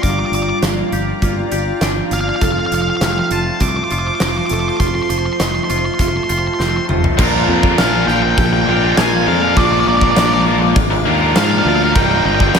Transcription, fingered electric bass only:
0.03 0.22 G1 medium
0.31 0.50 G1 medium
0.62 0.81 G1 medium
0.92 1.11 G1 medium
1.22 1.41 G1 medium
1.52 1.70 G1 medium
1.81 2.00 G1 medium
2.11 2.30 G1 medium
2.42 2.60 F1 medium
2.71 2.90 F1 medium
3.01 3.19 F1 medium
3.31 3.49 F1 medium
3.60 3.79 C2 medium
3.91 4.09 F1 medium
4.20 4.39 F1 medium
4.51 4.69 F1 medium
4.80 4.98 F1 medium
5.09 5.28 F1 medium
5.40 5.58 F1 medium
5.70 5.88 F1 medium
5.99 6.18 F1 medium
6.30 6.48 F1 medium
6.59 6.78 F1 medium
6.89 7.08 F1 medium
7.19 7.45 A#1 loud
7.48 7.75 F2 medium
7.79 8.05 A#1 medium
8.08 8.35 A#1 medium
8.37 8.64 A#1 medium
8.67 8.94 A#1 medium
8.98 9.24 A#1 loud
9.27 9.54 F2 medium
9.56 9.83 A#1 medium
9.87 10.14 A#1 medium
10.17 10.72 A#1 loud
10.76 11.03 G#1 loud
11.05 11.32 D#2 medium
11.36 11.63 G#2 medium
11.65 11.92 D2 loud
11.96 12.22 C1 loud
12.25 12.52 G1 loud
12.55 12.59 C1 loud

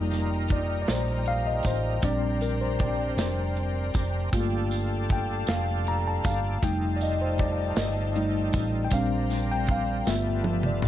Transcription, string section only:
0.00 2.00 D#4 medium
0.00 1.98 D5 medium
0.00 6.58 G5 medium
0.00 4.28 A#5 medium
2.04 4.31 C5 medium
2.04 4.31 D5 medium
4.31 6.60 A4 medium
4.31 8.87 F5 medium
4.31 6.59 A5 medium
6.62 8.90 D#4 medium
6.62 8.89 G5 medium
6.62 8.89 A5 medium
8.89 10.05 C5 medium
8.89 10.04 D5 medium
8.89 10.88 G5 medium
8.89 10.05 A#5 medium
10.07 10.88 F4 medium
10.07 10.88 B4 medium
10.07 10.88 A5 medium

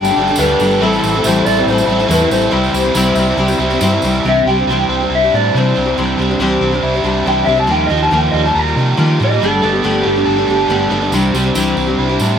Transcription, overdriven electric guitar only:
0.00 0.22 G3 medium
0.00 0.18 A3 medium
0.00 0.17 D4 medium
0.00 0.16 G4 medium
0.16 0.38 A3 medium
0.16 0.38 D4 medium
0.16 0.40 G4 medium
0.38 0.81 G3 loud
0.38 0.80 A3 loud
0.38 0.81 D4 loud
0.38 0.82 G4 loud
0.80 1.24 A2 loud
0.80 1.22 E3 medium
0.80 1.04 A3 loud
0.80 1.04 C4 loud
0.80 1.02 E4 loud
1.03 1.21 A3 medium
1.03 1.23 C4 medium
1.03 1.24 E4 medium
1.22 2.07 E3 medium
1.22 1.45 A3 medium
1.22 1.45 C4 medium
1.22 1.44 E4 medium
1.45 1.88 A3 medium
1.45 1.87 C4 medium
1.45 1.86 E4 medium
1.86 2.06 A3 medium
1.86 2.08 C4 medium
1.86 2.09 E4 medium
2.06 2.50 A2 medium
2.06 2.50 E3 loud
2.06 2.51 A3 loud
2.06 2.52 C4 loud
2.06 2.52 E4 loud
2.50 2.95 C3 loud
2.50 2.92 E3 loud
2.50 2.74 G3 loud
2.50 2.73 C4 loud
2.50 2.71 E4 loud
2.73 2.92 G3 medium
2.73 2.94 C4 medium
2.73 2.94 E4 medium
2.93 3.38 E3 medium
2.93 3.17 G3 medium
2.93 3.15 C4 medium
2.93 3.14 E4 medium
3.15 3.60 G3 medium
3.15 3.58 C4 medium
3.15 3.57 E4 medium
3.58 3.80 G3 medium
3.58 3.81 C4 medium
3.58 3.81 E4 medium
3.80 4.23 C3 medium
3.80 4.23 E3 loud
3.80 4.24 G3 medium
3.80 4.24 C4 loud
3.80 4.24 E4 loud
4.24 5.33 C3 medium
4.47 4.67 G3 medium
4.67 5.54 G3 medium
4.89 5.74 C4 medium
5.10 6.19 E4 medium
5.31 6.40 D4 medium
5.55 6.17 G3 medium
5.75 6.60 C4 medium
5.96 7.05 C3 medium
6.17 6.38 G3 medium
6.39 7.25 G3 medium
6.61 7.47 C4 medium
6.83 7.70 E4 medium
7.04 7.70 D4 medium
7.26 7.90 G3 medium
7.48 7.70 C4 medium
7.69 8.77 D#3 medium
7.90 8.11 F3 medium
8.12 8.96 F3 medium
8.34 9.19 G3 medium
8.55 9.42 A#4 medium
8.77 9.42 D#4 medium
8.97 9.40 F3 medium
9.19 9.40 G3 medium
9.40 9.83 G3 medium
9.63 10.02 B3 medium
9.83 10.68 G3 medium
10.03 10.89 B3 medium
10.25 11.12 A4 medium
10.47 11.15 D4 medium
10.68 11.34 G3 medium
10.90 11.13 B3 medium
11.12 12.20 C3 medium
11.34 11.55 G3 medium
11.55 12.38 G3 medium
11.77 12.38 C4 medium
11.98 12.38 E4 medium
12.21 12.38 D4 medium

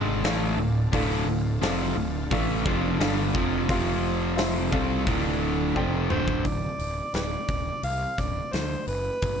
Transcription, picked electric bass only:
0.00 0.22 G#1 medium
0.23 0.56 A1 medium
0.58 0.90 D1 medium
0.93 1.25 D1 medium
1.26 1.59 D1 medium
1.62 1.94 F1 medium
1.95 2.28 D1 medium
2.31 2.63 A1 loud
2.66 2.98 F1 loud
2.99 3.32 G1 medium
3.35 3.67 F1 loud
3.69 4.69 F1 medium
4.73 5.05 C2 medium
5.07 5.72 D1 loud
5.76 6.08 F1 medium
6.10 6.43 D1 medium
6.45 6.66 D1 medium
6.79 7.00 D1 medium
7.14 7.35 D1 medium
7.49 7.70 D1 medium
7.83 8.05 C2 medium
8.18 8.40 D1 medium
8.54 8.75 D2 medium
8.88 9.09 F#1 medium
9.22 9.40 G1 medium

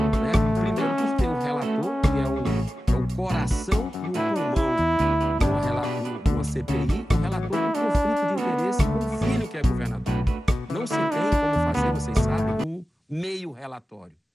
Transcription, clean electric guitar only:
0.13 0.24 A3 soft
0.13 0.24 C#4 medium
0.13 0.24 F#4 medium
0.13 0.23 A4 medium
0.77 0.90 A3 medium
0.77 0.90 C#4 loud
0.77 0.90 F#4 medium
0.77 0.90 A4 loud
0.98 1.08 A3 soft
0.98 1.08 C#4 medium
0.98 1.08 F#4 medium
0.98 1.07 A4 medium
1.62 1.74 A3 medium
1.62 1.74 C#4 medium
1.62 1.74 F#4 medium
1.62 1.75 A4 medium
2.45 2.58 A3 medium
2.45 2.58 C#4 medium
2.45 2.59 F#4 medium
2.45 2.59 A4 medium
3.30 3.42 A3 medium
3.30 3.43 D4 medium
3.30 3.43 F#4 medium
3.30 3.43 B4 medium
3.51 3.61 A3 medium
3.51 3.61 D4 medium
3.51 3.61 F#4 medium
3.51 3.61 B4 medium
4.14 4.27 A3 medium
4.14 4.27 D4 medium
4.14 4.27 F#4 medium
4.14 4.28 B4 loud
4.37 4.47 A3 medium
4.37 4.47 D4 medium
4.37 4.46 F#4 medium
4.37 4.46 B4 medium
5.00 5.12 B3 medium
5.00 5.12 D4 medium
5.00 5.12 G4 medium
5.00 5.13 B4 medium
5.21 5.31 B3 medium
5.21 5.31 D4 medium
5.21 5.30 G4 medium
5.21 5.30 B4 medium
5.83 5.96 B3 medium
5.83 5.96 D4 medium
5.83 5.97 G4 medium
5.83 5.97 B4 loud
6.05 6.15 B3 soft
6.05 6.15 D4 soft
6.05 6.15 G4 medium
6.05 6.15 B4 medium
6.69 6.81 A3 medium
6.69 6.81 C#4 medium
6.69 6.81 F#4 medium
6.69 6.82 A4 medium
6.91 7.01 A3 medium
6.91 7.00 C#4 medium
6.91 7.00 F#4 medium
6.91 7.00 A4 medium
7.53 7.65 A3 medium
7.53 7.66 C#4 medium
7.53 7.66 F#4 medium
7.53 7.66 A4 medium
7.74 7.85 A3 soft
7.74 7.84 C#4 medium
7.74 7.84 F#4 medium
7.74 7.84 A4 medium
8.37 8.50 A3 medium
8.37 8.50 C#4 medium
8.37 8.50 F#4 medium
8.37 8.50 A4 medium
9.22 9.34 A3 medium
9.22 9.35 C#4 medium
9.22 9.35 F#4 medium
9.22 9.35 A4 medium
10.06 10.19 A3 medium
10.06 10.19 D4 medium
10.06 10.19 F#4 medium
10.06 10.20 B4 medium
10.27 10.37 A3 medium
10.27 10.37 D4 medium
10.27 10.37 F#4 medium
10.27 10.37 B4 medium
10.90 11.03 A3 medium
10.90 11.03 D4 medium
10.90 11.04 F#4 medium
10.90 11.04 B4 medium
11.12 11.22 A3 soft
11.12 11.22 D4 soft
11.12 11.22 F#4 medium
11.12 11.22 B4 medium
11.75 11.88 B3 medium
11.75 11.88 D4 medium
11.75 11.88 G4 medium
11.75 11.88 B4 medium
12.59 12.64 B3 medium
12.59 12.64 D4 medium
12.59 12.64 G4 medium
12.59 12.64 B4 medium

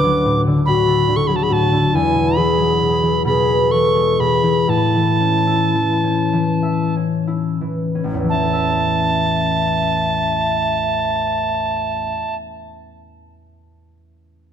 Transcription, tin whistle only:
0.00 0.41 D6 medium
0.66 1.18 B5 medium
1.16 1.29 C#6 medium
1.27 1.38 B5 medium
1.36 1.45 A5 medium
1.43 1.54 B5 medium
1.53 1.97 A5 medium
1.95 2.37 G#5 medium
2.36 3.25 B5 medium
3.26 3.73 B5 medium
3.71 4.22 C#6 medium
4.20 4.71 B5 medium
4.69 6.95 A5 medium
8.29 12.35 A5 medium

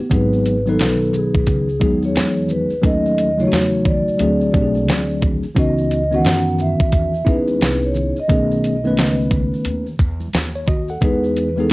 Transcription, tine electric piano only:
0.00 0.10 B3 medium
0.00 0.31 G4 medium
0.09 0.56 F#3 medium
0.09 0.56 G#3 medium
0.09 0.56 B3 medium
0.09 0.57 D#4 medium
0.09 0.57 G#4 medium
0.66 1.66 D#3 medium
0.66 1.66 F#3 medium
0.66 1.67 B3 medium
0.66 1.67 D#4 medium
0.66 1.68 B4 medium
1.80 2.71 F#3 medium
1.80 2.71 G#3 medium
1.80 2.72 B3 medium
1.80 2.72 D#4 medium
1.80 2.73 G#4 medium
2.82 3.28 F#3 medium
2.82 3.29 A3 medium
2.82 3.29 C#4 medium
2.82 3.29 D#4 medium
2.82 3.30 A4 medium
3.38 4.20 C#3 medium
3.38 4.17 F#3 medium
3.38 4.18 A3 medium
3.38 4.20 D#4 medium
3.38 3.45 F4 medium
3.48 4.24 F#4 medium
4.18 4.49 F#3 medium
4.18 4.50 A3 medium
4.18 4.50 C4 medium
4.18 4.50 D4 medium
4.18 4.51 G#4 medium
4.52 5.44 F#3 medium
4.52 5.44 A3 medium
4.52 5.44 C4 medium
4.52 5.45 D4 medium
4.52 4.63 G4 medium
4.62 5.49 G#4 medium
5.55 6.01 E3 medium
5.55 6.01 B3 medium
5.55 6.02 C#4 medium
5.55 6.02 D#4 medium
5.55 6.03 F#4 medium
6.11 6.13 D#3 medium
6.11 7.12 D#3 medium
6.11 7.12 B3 medium
6.11 7.12 C#4 medium
6.11 7.13 F#4 medium
6.17 7.14 E3 medium
7.25 8.17 B3 medium
7.25 8.17 C#4 medium
7.25 8.18 D#4 medium
7.25 8.16 E4 medium
7.25 8.18 G#4 medium
8.28 8.74 D#3 medium
8.28 8.74 A3 medium
8.28 8.75 B3 medium
8.28 8.75 C#4 medium
8.28 8.76 G#4 medium
8.84 9.84 D#3 medium
8.84 9.84 A3 medium
8.84 9.85 B3 medium
8.84 9.85 C#4 medium
8.84 9.86 B4 medium
10.56 10.67 C#5 medium
10.68 10.89 F#4 medium
10.68 10.89 D#5 medium
10.90 11.22 A4 medium
10.90 11.22 F#5 medium
11.01 11.47 E3 medium
11.01 11.47 G#3 medium
11.01 11.48 B3 medium
11.01 11.48 D#4 medium
11.01 11.48 G#4 medium
11.56 11.72 E3 medium
11.56 11.72 G#3 medium
11.56 11.72 B3 medium
11.56 11.72 D#4 medium
11.56 11.72 G#4 medium

